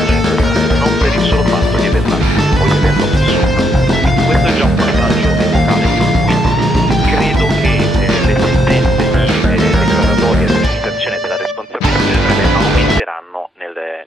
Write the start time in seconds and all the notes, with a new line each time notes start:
Already playing: A4
0.07 D#2 D#3 A#3, kick, open hi-hat
0.24 D#2 D#3 A#3, snare
0.39 D#2 D#3 A#3, kick, open hi-hat
0.44 A#4
0.55 D#2 D#3 A#3, snare
0.70 D#2 D#3 A#3, kick, open hi-hat
0.75 A#4
0.84 A1 D#3 A#3, snare
1.00 A#1 A#2 F3 A#3, kick, open hi-hat
1.04 D5
1.15 A#1 A#2 F3, snare
1.30 A#1 A#2 F3, kick, open hi-hat
1.45 A#1 A#2 F3, snare
1.62 A#1 A#2 F3, kick, open hi-hat
1.74 A#1
1.78 A#2 F3, snare
1.92 A#1 A#2 F3, kick, open hi-hat
2.05 A1 A#2 F3, snare
2.22 G1 G2 D3 G3, kick, open hi-hat
2.36 G1 G2 D3 A4, snare
2.52 G1 G2 D3, kick, open hi-hat
2.56 B4
2.66 G1 G2 D3, snare
2.81 G1 G2 D3, kick, open hi-hat
2.86 B4
2.96 G1 G2 D3, snare
3.12 G1 G2 D3, kick, open hi-hat
3.17 C5
3.26 F1 F2 C3 F3, snare
3.42 F1 F2 C3, kick, open hi-hat
3.46 C5
3.56 F1 F2 C3, snare
3.73 F1 F2 C3, kick, open hi-hat
3.87 F1 F2 C3, snare
3.93 E5
4.02 F1 F2 C3 F5, kick, open hi-hat
4.18 F1 F2 C3, snare
4.32 D2 F2 C3, kick, open hi-hat
4.48 D#2 D#3 G3 A#3 D#4, snare
4.62 D#2 D#3 G3 A#3, kick, open hi-hat
4.77 D#2 D#3 G3 A#3 D5, snare
4.91 D#2 D#3 G3 A#3, kick, open hi-hat
4.96 D#5
5.07 D#2 D#3 G3 A#3, snare
5.22 D#2 D#3 G3 A#3 D#5, kick, open hi-hat
5.37 D#2 D#3 G3 A#3, snare
5.52 D#2 D#3 G3 A#3 F5, kick, open hi-hat
5.68 A1 D#3 G3 A#3, snare
5.83 A#1 A#2 D3 F3 A#3 F5, kick, open hi-hat
5.98 A#1 A#2 D3 F3, snare
6.14 A#1 A#2 D3 F3, kick, open hi-hat
6.28 A#1 A#2 D3 F3 A5, snare
6.43 A#1 A#2 D3 F3 A#5, kick, snare
6.57 A#1 A#2 D3 F3, snare
6.74 A#1 A#2 D3 F3, kick, snare
6.87 A1 A#2 D3 F3 G5, snare
7.02 G1 G2 D3 G3, kick, open hi-hat
7.18 G1 G2 D3, snare
7.34 G1 G2 D3 E5, kick, open hi-hat
7.49 G1 G2 D3, snare
7.64 G1 G2 D3 D5, kick, open hi-hat
7.78 G1 G2 D3, snare
7.94 G1 G2 D3, kick, open hi-hat
8.09 F1 F2 C3 F3 C5, snare
8.23 F1 F2 C3, kick, open hi-hat
8.38 F1 F2 C3, snare
8.53 F1 F2 C3, kick, open hi-hat
8.69 F1 F2 C3, snare
8.83 F1 F2 C3, kick, open hi-hat
8.97 F1 F2 C3, snare
9.12 E2 F2 C3, kick, open hi-hat
9.27 D#2 D#3 G3 A#3 D#4, snare
9.43 D#2 D#3 G3 A#3, kick, open hi-hat
9.57 D#2 D#3 G3 A#3 A4, snare
9.72 D#2 D#3 G3 A#3 A#4, kick, open hi-hat
9.86 D#2 D#3 G3 A#3, snare
10.02 D#2 D#3 G3 A#3 A#4, kick, open hi-hat
10.18 D#2 D#3 G3 A#3, snare
10.33 D#2 D#3 G3 A#3, kick, open hi-hat
10.47 D#2 D#3 G3 A#3 C5, snare
10.63 D5, kick, crash
11.81 G1 G2 D3 G3 B4, kick, crash
11.86 B3 D4
11.98 G1 G2 D3 G3, snare
12.14 G1 G2 D3 G3, kick, crash
12.30 G2 D3 G3, snare
12.42 F2 G2 D3 G3 B3 D4 B4, kick, crash
12.59 G1 G2 D3 G3, snare
12.74 D2 G2 D3 G3, kick, crash
12.88 G1 G2 D3 G3 E5, snare
12.97 kick